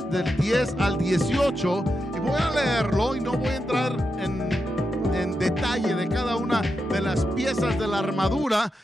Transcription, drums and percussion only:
0.00 shaker
0.15 shaker
0.27 kick, clap, shaker
0.41 high agogo, shaker
0.53 cross-stick, shaker
0.67 cross-stick, shaker
0.80 kick, high agogo, shaker
0.94 shaker
1.07 high agogo, shaker
1.21 cross-stick, shaker
1.33 kick, clap, low woodblock, shaker
1.48 shaker
1.60 high agogo, shaker
1.74 shaker
1.86 kick, shaker
2.00 high agogo, shaker
2.13 shaker
2.27 cross-stick, shaker
2.39 kick, clap, shaker
2.53 cross-stick, high agogo, shaker
2.65 shaker
2.80 shaker
2.92 kick, high agogo, shaker
3.06 shaker
3.19 high agogo, shaker
3.33 cross-stick, shaker
3.45 kick, clap, low woodblock, shaker
3.60 shaker
3.72 high agogo, shaker
3.87 shaker
3.99 kick, shaker
4.13 high agogo, shaker
4.25 shaker
4.40 shaker
4.52 kick, clap, shaker
4.66 high agogo, shaker
4.78 cross-stick, shaker
4.92 cross-stick, shaker
5.05 kick, high agogo, shaker
5.19 shaker
5.32 high agogo, shaker
5.45 cross-stick, shaker
5.57 kick, clap, low woodblock, shaker
5.73 shaker
5.84 cross-stick, high agogo, shaker
5.99 shaker
6.11 kick, shaker
6.25 high agogo, shaker
6.37 shaker
6.52 shaker
6.64 kick, clap, shaker
6.78 cross-stick, high agogo, shaker
6.90 cross-stick, shaker
7.04 shaker
7.17 kick, high agogo, shaker
7.31 shaker
7.44 high agogo, shaker
7.58 cross-stick, shaker
7.70 kick, clap, low woodblock, shaker
7.85 shaker
7.97 high agogo, shaker
8.11 shaker
8.23 kick, shaker
8.38 high agogo, shaker

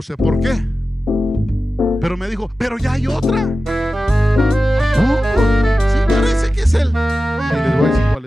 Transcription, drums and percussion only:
2.79 open hi-hat
3.08 snare
3.23 closed hi-hat
3.66 open hi-hat
4.08 open hi-hat
4.50 closed hi-hat
4.80 open hi-hat
4.94 closed hi-hat
5.23 open hi-hat
5.38 open hi-hat
5.80 closed hi-hat
6.10 snare, ride
6.66 open hi-hat
7.09 open hi-hat
7.52 high tom
7.66 high tom
7.80 mid tom
7.95 kick, crash

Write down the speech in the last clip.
sé por qué. Pero me dijo, pero ya hay otra. ¿A poco? Sí, parece que es él. Ni les voy a decir cuál